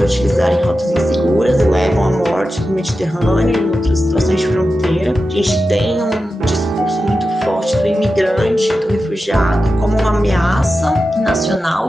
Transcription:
Already playing: grand piano E3 A3 D4 G4, vibraphone B4
0.00 upright bass B1
0.19 high conga, shaker
0.30 upright bass E2, vibraphone C5, cajon bass, high conga, shaker
0.51 shaker
0.63 cajon bass, low conga, shaker
0.83 high conga, shaker
0.93 upright bass D#2, grand piano F3 A#3 D#4 G4, cajon slap, shaker
1.15 high conga, shaker
1.27 cajon slap, low conga, shaker
1.48 upright bass C#2, cajon slap, shaker
1.57 upright bass D2, grand piano E3 A3, vibraphone A4, cajon bass, shaker
1.61 grand piano D4 F#4
1.80 shaker
1.92 upright bass C2, cajon bass, high conga, shaker
2.12 cajon slap, shaker
2.24 cajon slap, shaker
2.45 shaker
2.57 cajon bass, low conga, shaker
2.77 high conga, shaker
2.88 cajon bass, high conga, shaker
3.10 shaker
3.20 upright bass A1, grand piano E3 A3 D4 G#4, vibraphone E4, cajon bass, low conga, shaker
3.30 grand piano A4
3.42 high conga, shaker
3.53 cajon slap, shaker
3.73 cajon bass, high conga, shaker
3.85 upright bass D2, cajon slap, low conga, shaker
4.07 cajon slap, shaker
4.15 upright bass D#2, grand piano A3 C4, vibraphone F#4, cajon bass, shaker
4.20 grand piano D#4 E4
4.28 grand piano F#4
4.38 shaker
4.50 cajon bass, high conga, shaker
4.70 cajon slap, shaker
4.82 cajon slap, shaker
5.03 shaker
5.15 upright bass E2, cajon bass, low conga, shaker
5.35 high conga, shaker
5.46 upright bass F#2, vibraphone D#5, cajon bass, high conga, shaker
5.67 shaker
5.78 cajon bass, low conga, shaker
5.98 high conga, shaker
6.10 cajon slap, shaker
6.31 high conga, shaker
6.41 upright bass E2, grand piano E3 A3, cajon bass, low conga, shaker
6.45 grand piano D4 F#4
6.54 grand piano G4
6.64 cajon slap, shaker
6.75 vibraphone F#5, cajon slap, shaker
6.95 vibraphone G5, shaker
7.08 vibraphone F#5, cajon bass, high conga, shaker
7.28 shaker
7.40 vibraphone E5, cajon slap, shaker
7.61 vibraphone C5, shaker
7.73 vibraphone D5, cajon bass, low conga, shaker
7.92 cajon slap, high conga, shaker
8.04 cajon bass, high conga, shaker
8.26 vibraphone B4, shaker
8.37 vibraphone A4, cajon bass, low conga, shaker
8.58 cajon slap, high conga, shaker
8.69 cajon slap, shaker
8.89 cajon bass, cajon slap, high conga, shaker
9.02 cajon slap, low conga, shaker
9.22 cajon slap, shaker
9.31 upright bass A1, grand piano E3 A3, cajon bass, shaker
9.36 grand piano D4 G4
9.54 shaker
9.66 cajon bass, high conga, shaker
9.86 cajon slap, shaker
9.98 cajon slap, shaker
10.19 shaker
10.31 upright bass B1, cajon bass, low conga, shaker
10.52 high conga, shaker
10.62 upright bass E2, vibraphone E5, cajon bass, high conga, shaker
10.84 vibraphone F#5, shaker
10.95 vibraphone E5, cajon bass, low conga, shaker
11.15 high conga, shaker
11.27 upright bass D#2, grand piano F3 A#3 D#4 G4, vibraphone D#5, cajon slap, shaker
11.47 vibraphone C#5, high conga, shaker

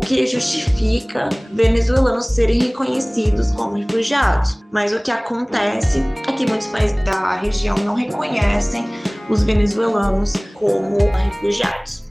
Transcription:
Already playing: upright piano D#2 F#3 A#3 C#4 F4
0.02 snare, closed hi-hat
0.34 upright piano D#2 F#3 A#3 C#4 F4
0.66 sub bass A#1, upright piano G#3 A#3 D#4 F4, kick, closed hi-hat
1.00 closed hi-hat, shaker
1.31 snare, closed hi-hat
1.64 sub bass A#1, kick, shaker
1.96 kick, closed hi-hat
2.28 sub bass G#1, shaker
2.60 snare, closed hi-hat
2.91 upright piano G#3 A#3 D#4 F4, shaker
3.24 sub bass A#1, upright piano G#3 A#3 D#4 F4, kick, closed hi-hat
3.58 closed hi-hat, shaker
3.89 snare, closed hi-hat
4.22 sub bass A#1, shaker
5.49 upright piano G#3 A#3 D#4 F4
5.81 sub bass D#1, upright piano D#2 F#3 A#3 C#4 F5, horn section F#3 A#3 D#4 A#4, clean electric guitar F#4, kick, closed hi-hat
6.16 clean electric guitar A#4, shaker
6.47 horn section D#3 G#3 C#4 G#4, clean electric guitar G#4, snare, closed hi-hat
6.80 sub bass F#1, kick, closed hi-hat, shaker
6.97 clean electric guitar F#4
7.13 horn section D#3 F#3 C#4 F#4, closed hi-hat
7.44 sub bass D#1, horn section D#3 F#3 C#4 F#4, shaker
7.77 snare, closed hi-hat
8.07 upright piano D#2 F#3 A#3 C#4 F4, shaker
8.41 sub bass D#1, upright piano D#2 F#3 A#3 C#4 F4, horn section F#3 A#3 D#4 A#4, kick, closed hi-hat
8.74 shaker
9.05 horn section D#3 G#3 C#4 G#4, snare, closed hi-hat
9.38 sub bass F#1, kick, closed hi-hat, shaker
9.55 kick
9.69 horn section D#3 F#3 C#4 F#4, closed hi-hat
9.88 snare
10.03 sub bass D#1, horn section D#3 F#3 C#4 F#4, shaker
10.35 snare, closed hi-hat
10.66 upright piano D#2 F#3 A#3 C#4 F4, shaker
10.99 sub bass A#1, horn section F3 A#3 D#4 A#4, clean electric guitar G#4, kick, closed hi-hat
11.31 clean electric guitar A#4, shaker
11.62 horn section F3 G#3 D#4 G#4, clean electric guitar G#4, snare, closed hi-hat

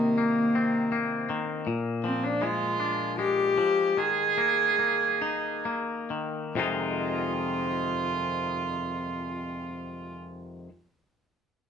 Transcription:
Already playing: clean electric guitar C3 D#3, cello A#3
0.18 clean electric guitar A#3
0.55 clean electric guitar C4
0.92 clean electric guitar A#3
1.30 clean electric guitar D#3
1.67 clean electric guitar A#2
2.04 clean electric guitar F3, cello C4
2.24 cello D4
2.42 clean electric guitar G#3, cello F4
2.80 clean electric guitar D4
3.19 clean electric guitar G#3, cello G4
3.58 clean electric guitar F3
3.97 clean electric guitar D#3, cello G#4
4.38 clean electric guitar A#3
4.79 clean electric guitar A#3
5.22 clean electric guitar D#4
5.65 clean electric guitar A#3
6.10 clean electric guitar D#3
6.55 clean electric guitar F2 C3 D#3 G#3 D#4 F4, cello F4

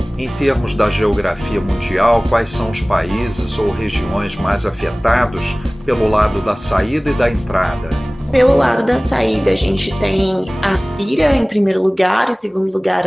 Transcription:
Already playing: tine electric piano D#3 G3 D4 F4
0.00 fingered electric bass A#1, snare
0.14 muted clean electric guitar stroke, closed hi-hat
0.27 fingered electric bass A#1, clean electric guitar F4 G4 D5, open hi-hat
0.42 muted clean electric guitar stroke, closed hi-hat
0.55 fingered electric bass G1, tine electric piano D3 G3 A#3 F4, kick, closed hi-hat
0.71 muted clean electric guitar stroke, closed hi-hat
0.84 fingered electric bass G1, clean electric guitar F4 A#4 D5, closed hi-hat
0.99 muted clean electric guitar stroke, closed hi-hat
1.12 kick, snare, tambourine
1.27 muted clean electric guitar stroke, closed hi-hat
1.39 fingered electric bass F1, tine electric piano D#3 A#3 C4 F4, clean electric guitar F4 A#4 D#5, open hi-hat
1.56 muted clean electric guitar stroke, closed hi-hat
1.69 fingered electric bass F1, clean electric guitar F4 A#4 D#5, kick, closed hi-hat
1.84 closed hi-hat
1.97 muted clean electric guitar stroke, closed hi-hat
2.12 fingered electric bass F1, clean electric guitar F4 A#4 D#5, closed hi-hat
2.25 fingered electric bass G1, kick, snare, tambourine
2.40 muted clean electric guitar stroke, closed hi-hat
2.52 fingered electric bass G1, tine electric piano D3 G3 A#3 F4, clean electric guitar F4 A#4 D5, open hi-hat
2.67 muted clean electric guitar stroke, closed hi-hat
2.82 fingered electric bass A#1, kick, closed hi-hat
2.96 muted clean electric guitar stroke, closed hi-hat
3.09 fingered electric bass G1, clean electric guitar F4 A#4 D5, closed hi-hat
3.25 muted clean electric guitar stroke, closed hi-hat
3.37 fingered electric bass D2, muted clean electric guitar stroke, kick, snare, tambourine
3.52 clean electric guitar F4 A#4 D5, closed hi-hat
3.66 fingered electric bass D2, clean electric guitar F4 A#4 D5, open hi-hat
3.81 muted clean electric guitar stroke, closed hi-hat
3.93 fingered electric bass D#2, tine electric piano D#3 F3 D4 F4, clean electric guitar F4 G4 D5, kick, closed hi-hat
4.00 tine electric piano G3
4.10 closed hi-hat
4.23 muted clean electric guitar stroke, closed hi-hat
4.37 fingered electric bass D#2, clean electric guitar F4 G4 D5, closed hi-hat
4.51 fingered electric bass A#1, kick, snare, tambourine
4.66 muted clean electric guitar stroke, closed hi-hat
4.79 fingered electric bass A#1, clean electric guitar F4 G4 D5, open hi-hat
4.94 muted clean electric guitar stroke, closed hi-hat
5.07 fingered electric bass G1, tine electric piano D3 G3 A#3 F4, kick, closed hi-hat
5.23 muted clean electric guitar stroke, closed hi-hat
5.37 fingered electric bass G1, clean electric guitar F4 A#4 D5, closed hi-hat
5.52 muted clean electric guitar stroke, closed hi-hat
5.65 kick, snare, tambourine
5.80 muted clean electric guitar stroke, closed hi-hat
5.91 fingered electric bass F1, tine electric piano D#3 A#3 C4 E4, clean electric guitar F4 A#4, open hi-hat
5.95 clean electric guitar D#5
6.01 tine electric piano F4
6.09 muted clean electric guitar stroke, closed hi-hat
6.21 fingered electric bass F1, clean electric guitar E4 A4 D5, kick, closed hi-hat
6.33 clean electric guitar F4 A#4 D#5
6.37 closed hi-hat
6.50 muted clean electric guitar stroke, closed hi-hat
6.64 fingered electric bass F1, clean electric guitar F4 A#4 D#5, closed hi-hat
6.78 fingered electric bass G1, kick, snare, tambourine
6.93 muted clean electric guitar stroke, closed hi-hat
7.05 fingered electric bass G1, tine electric piano D3 G3 A#3 F4, clean electric guitar F4 A#4 D5, open hi-hat
7.21 muted clean electric guitar stroke, closed hi-hat
7.34 fingered electric bass A#1, kick, closed hi-hat
7.49 muted clean electric guitar stroke, closed hi-hat
7.62 fingered electric bass G1, clean electric guitar F4 A#4 D5, closed hi-hat
7.78 muted clean electric guitar stroke, closed hi-hat
7.91 fingered electric bass D2, clean electric guitar F4 A#4 D5, kick, snare, tambourine
8.05 muted clean electric guitar stroke, closed hi-hat
8.18 fingered electric bass D2, muted clean electric guitar stroke, open hi-hat
8.35 clean electric guitar F4 A#4 D5, closed hi-hat
8.46 fingered electric bass D#2, tine electric piano D#3 G3 D4 F4, clean electric guitar F4 G4, kick, closed hi-hat
8.50 clean electric guitar D5
8.63 closed hi-hat
8.76 muted clean electric guitar stroke, closed hi-hat
8.91 fingered electric bass D#2, clean electric guitar F4 G4 D5, snare, closed hi-hat
9.05 fingered electric bass A#1, kick, snare, tambourine
9.19 muted clean electric guitar stroke, closed hi-hat
9.33 fingered electric bass A#1, clean electric guitar F4 G4 D5, open hi-hat
9.48 muted clean electric guitar stroke, closed hi-hat
9.61 fingered electric bass G1, tine electric piano D3 G3 A#3 F4, kick, closed hi-hat
9.76 muted clean electric guitar stroke, closed hi-hat
9.90 fingered electric bass G1, clean electric guitar F4 A#4 D5, closed hi-hat
10.05 muted clean electric guitar stroke, closed hi-hat
10.18 kick, snare, tambourine
10.32 muted clean electric guitar stroke, closed hi-hat
10.45 fingered electric bass F1, tine electric piano D#3 A#3 C4 F4, clean electric guitar F4 A#4, open hi-hat
10.49 clean electric guitar D#5
10.62 muted clean electric guitar stroke, closed hi-hat
10.75 fingered electric bass F1, clean electric guitar F4 A#4 D#5, kick, closed hi-hat
10.90 closed hi-hat
11.03 muted clean electric guitar stroke, closed hi-hat
11.18 fingered electric bass F1, clean electric guitar F4 A#4 D#5, snare, closed hi-hat
11.32 fingered electric bass G1, kick, snare, tambourine

